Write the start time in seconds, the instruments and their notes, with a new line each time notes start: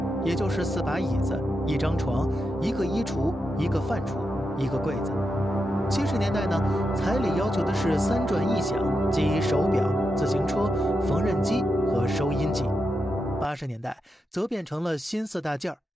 Already playing: synth drone C2 G2, ambient pad C4 G4 D#5
2.52 ambient pad G3
2.94 ambient pad E5
3.93 ambient pad F#4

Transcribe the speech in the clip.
也就是四把椅子、一张床、一个衣橱、一个饭橱、一个柜子。七十年代呢，彩礼要求的是三转一响，即手表、自行车、缝纫机和收音机。八十年代则变成了新四大件：